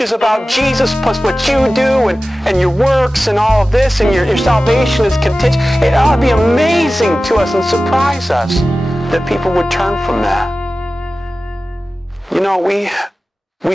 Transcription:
0.21 0.25 G#3 medium
0.31 0.54 A#3 medium
0.52 0.85 C4 medium
0.61 1.53 F1 medium
0.61 open hi-hat soft
0.83 1.27 D#4 medium
0.94 closed hi-hat soft
1.15 open hi-hat soft
1.26 1.48 C4 medium
1.26 closed hi-hat soft
1.46 1.60 A#3 medium
1.46 open hi-hat soft
1.57 2.49 D2 medium
1.57 2.22 A3 medium
1.57 open hi-hat soft
1.90 open hi-hat soft
2.22 closed hi-hat soft
2.53 3.13 C#2 medium
2.53 open hi-hat soft
2.86 closed hi-hat soft
3.06 open hi-hat soft
3.17 3.47 G#1 medium
3.17 closed hi-hat soft
3.39 open hi-hat soft
3.49 4.09 G1 medium
3.49 open hi-hat soft
3.82 closed hi-hat soft
4.02 4.12 A3 medium
4.02 4.09 A3 medium
4.02 4.13 B3 soft
4.02 4.13 D4 medium
4.02 4.13 F4 medium
4.13 4.43 C#2 medium
4.13 4.38 B3 medium
4.13 open hi-hat soft
4.34 4.44 A#3 medium
4.34 4.44 C4 medium
4.34 4.67 C4 medium
4.34 4.45 D#4 soft
4.34 4.45 F4 medium
4.45 5.05 C2 medium
4.45 open hi-hat soft
4.66 5.07 D#4 medium
4.66 snare medium
4.66 ride medium
4.77 4.96 A#3 medium
4.77 4.96 C4 medium
4.77 4.96 D#4 medium
4.77 4.96 G4 medium
4.97 open hi-hat soft
5.08 5.38 C#2 medium
5.08 5.34 D#4 medium
5.08 closed hi-hat soft
5.29 5.45 F4 medium
5.29 open hi-hat soft
5.40 6.32 C2 medium
5.40 open hi-hat soft
5.44 5.96 E4 medium
5.73 closed hi-hat soft
5.95 6.08 G#3 medium
6.04 6.37 A#3 medium
6.04 6.29 A#3 medium
6.04 6.37 C4 medium
6.04 6.35 E4 medium
6.04 6.37 G4 medium
6.04 closed hi-hat soft
6.28 6.41 C4 medium
6.35 7.20 F2 medium
6.35 6.55 A3 medium
6.35 6.55 C#4 medium
6.35 6.55 E4 soft
6.35 6.56 G#4 medium
6.35 open hi-hat soft
6.40 6.70 G#3 medium
6.56 6.85 G#3 medium
6.56 6.85 C4 medium
6.56 6.86 D#4 medium
6.56 6.86 G4 medium
6.69 7.01 G#3 medium
6.69 closed hi-hat soft
6.90 open hi-hat soft
7.01 7.21 G#3 medium
7.01 7.21 C4 medium
7.01 7.35 C4 medium
7.01 7.22 D#4 medium
7.01 7.22 G4 medium
7.01 closed hi-hat soft
7.23 muted upright bass stroke soft
7.23 open hi-hat soft
7.35 8.52 F2 medium
7.35 7.57 G#3 soft
7.35 7.57 C4 soft
7.35 7.57 D#4 soft
7.35 7.57 G4 medium
7.35 open hi-hat soft
7.39 8.37 F4 medium
7.73 7.95 G#3 medium
7.73 7.95 C4 medium
7.73 7.95 D#4 medium
7.73 7.96 G#4 medium
7.73 closed hi-hat soft
7.98 snare soft
7.98 open hi-hat soft
8.13 closed hi-hat soft
8.41 12.10 F2 medium
8.41 open hi-hat soft
8.49 12.16 F3 medium
8.56 12.18 F1 medium
8.56 12.22 G#3 medium
8.56 12.06 F4 medium
8.56 kick medium
8.56 crash medium
8.62 12.28 D#4 medium
8.68 12.34 G4 medium

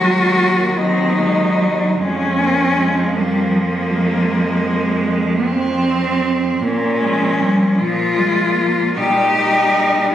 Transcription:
0.00 1.95 D#2 medium
0.00 0.80 F#3 medium
0.00 0.41 G#3 medium
0.00 0.80 F#4 loud
0.40 0.81 A#3 medium
0.79 1.98 F#3 medium
0.79 1.21 C4 medium
0.79 1.99 D#4 loud
1.20 1.62 G#3 medium
1.61 2.02 F#3 medium
1.98 6.59 F2 medium
1.98 6.58 F3 medium
1.98 2.39 G#3 medium
1.98 3.16 C#4 loud
2.39 2.76 A#3 medium
2.77 3.18 G#3 medium
3.15 3.55 G3 medium
3.15 6.24 A#3 medium
3.53 3.91 F3 medium
3.89 4.28 G#3 medium
4.29 5.46 G#3 medium
5.45 6.64 C4 medium
6.62 7.65 A#2 medium
6.62 7.04 A#3 medium
6.62 7.80 C#4 loud
7.01 8.16 F3 medium
7.01 7.41 G#3 medium
7.39 7.78 G3 medium
7.79 8.82 A#2 medium
7.79 8.18 F3 medium
7.79 8.98 F4 loud
8.17 8.95 F3 medium
8.17 8.56 G#3 medium
8.55 8.98 A#3 medium
8.96 9.99 A#2 medium
8.96 9.35 G3 medium
8.96 10.14 D#4 medium
8.96 10.12 G4 loud
9.36 10.14 G3 medium

